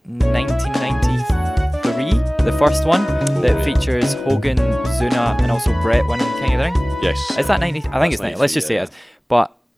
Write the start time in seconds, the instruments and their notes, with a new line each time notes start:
0.20 fm bass B1, tine electric piano A3 D4 E4 C#5, analog synth lead C#5, kick, closed hi-hat, shaker
0.35 shaker
0.48 fm bass B1, analog synth lead E5, closed hi-hat
0.63 analog synth lead G#5, shaker
0.75 tine electric piano A3 D4 E4 C#5, snare, clap, closed hi-hat, shaker
0.90 fm bass B1, shaker
1.03 fm bass B2, analog synth lead A5, kick, open hi-hat
1.17 analog synth lead G#5, shaker
1.29 fm bass E2, tine electric piano A3 D4 E4 C#5, analog synth lead F#5, kick, closed hi-hat, shaker
1.45 shaker
1.57 fm bass D2, analog synth lead F#5, kick, closed hi-hat
1.72 analog synth lead D5, shaker
1.84 tine electric piano A3 D4 E4 C#5, analog synth lead E5, snare, clap, closed hi-hat, shaker
1.99 shaker
2.06 analog synth lead E5
2.11 fm bass B1, analog synth lead D#5, kick, closed hi-hat
2.26 shaker
2.38 fm bass C#2, tine electric piano F#3 D#4 E4 B4, kick, closed hi-hat, shaker
2.54 shaker
2.67 fm bass C#2, closed hi-hat
2.81 shaker
2.93 tine electric piano F#3 D#4 E4 B4, snare, clap, closed hi-hat, shaker
3.08 fm bass C#2, closed hi-hat, shaker
3.21 fm bass C#3, open hi-hat
3.35 shaker
3.48 fm bass C#2, tine electric piano F#3 D#4 E4 B4, kick, closed hi-hat, shaker
3.63 shaker
3.75 fm bass C#2, kick, closed hi-hat
3.90 shaker
4.02 fm bass C#3, tine electric piano F#3 D#4 E4 B4, snare, clap, closed hi-hat, shaker
4.17 shaker
4.30 fm bass G#2, closed hi-hat
4.44 fm bass A#1, shaker
4.57 fm bass B1, tine electric piano A3 D4 E4 C#5, analog synth lead C#5, kick, closed hi-hat, shaker
4.72 shaker
4.84 fm bass B1, analog synth lead E5, closed hi-hat
4.99 analog synth lead G#5, shaker
5.11 tine electric piano A3 D4 E4 C#5, snare, clap, closed hi-hat, shaker
5.26 fm bass B1, closed hi-hat, shaker
5.39 fm bass B2, analog synth lead A5, kick, open hi-hat
5.53 analog synth lead G#5, shaker
5.66 fm bass E2, tine electric piano A3 D4 E4 C#5, analog synth lead B5, kick, closed hi-hat, shaker
5.81 shaker
5.93 fm bass D2, kick, closed hi-hat
6.08 analog synth lead B5, shaker
6.20 tine electric piano A3 D4 E4 C#5, snare, clap, closed hi-hat, shaker
6.35 shaker
6.48 fm bass B1, analog synth lead A5, kick, closed hi-hat
6.62 analog synth lead B5, shaker
6.75 fm bass C#2, tine electric piano F#3 D#4 E4 B4, kick, closed hi-hat, shaker
6.90 shaker
7.03 fm bass C#2, closed hi-hat
7.17 shaker
7.29 tine electric piano F#3 D#4 E4 B4, snare, clap, closed hi-hat, shaker
7.44 fm bass C#2, closed hi-hat, shaker
7.57 fm bass C#3, kick, open hi-hat
7.71 shaker
7.77 analog synth lead A5
7.84 fm bass C#2, tine electric piano F#3 D#4 E4 G#4, kick, closed hi-hat, shaker
8.00 shaker
8.11 fm bass C#2, kick, closed hi-hat
8.26 shaker
8.38 fm bass C#3, tine electric piano F#3 D#4 E4 A#4, snare, clap, closed hi-hat, shaker
8.53 fm bass G#2, shaker
8.66 open hi-hat
8.81 fm bass B1, shaker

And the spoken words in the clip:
1993, the first one Oh, that yeah. features Hogan, Zuna, and also Bret winning King of the Ring. yes. Is uh, that 90? I think it's 90. Let's just say 93, it is. But